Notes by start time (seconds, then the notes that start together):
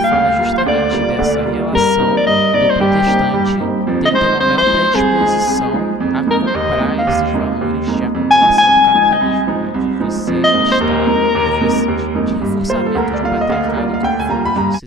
0.04 F5
0.13 D2
0.39 G3 A#3 F4
0.58 C5
0.66 D2 D3 D5
0.92 G3 A#3 F4
1.19 D2 D3
1.45 G3 A#3 F4
1.73 G2 G3 A#4
1.99 G2 A#3 C4 D#4
2.17 D5
2.26 G2 D#5
2.53 G2 A#3 C4 D#4 D5
2.70 C5
2.80 G2 G3 G4
3.06 G2 A#3 C4 D#4
3.33 G2 G3
3.60 G2 A#3 C4 D#4
3.87 F2 F3
4.05 D#5
4.13 F3 G#3 D#4 C5
4.40 C2 C5
4.58 C5
4.66 F3 G#3 D#4
4.94 C2 G#4
5.20 F3 G#3 D#4
5.47 C2
5.73 F3 G#3 D#4
6.00 F2
6.27 F2 G#3 A#3 D#4 A#4
6.47 C5
6.54 D#2 D#5
6.80 F2 G#3 A#3 D#4
6.98 F5
7.07 D#2
7.34 F2 G#3 A#3 D#4
7.61 D#2
7.87 F2 G#3 A#3 D#4
8.15 F2
8.30 G#5
8.41 F3 G#3 D#4
8.58 G#5
8.67 C2
8.94 F3 G#3 D#4
9.13 D#5
9.21 C2
9.47 F3 G#3 D#4
9.74 C2
10.00 F3 G#3 D#4
10.27 F2 F3
10.44 D#5
10.54 F2 G#3 A#3 D#4
10.72 C5
10.80 D#2 A#4
11.07 F2 G#3 A#3 D#4
11.35 D#2
11.61 F2 G#3 A#3 D#4
11.88 D#2
12.15 F2 G#3 A#3 D#4
12.42 G2
12.68 G3 A#3 F4 C5
12.86 A4
12.95 D2 A#4
13.14 D5
13.22 G3 A#3 F4 F5
13.41 D#5
13.49 D2 F5
13.68 A#4
13.75 G3 A#3 F4 D5
13.94 F5
14.03 D2 G5
14.20 G#5
14.29 G3 A#3 F4 A#5
14.46 B5
14.56 G2 A#5
14.74 G#5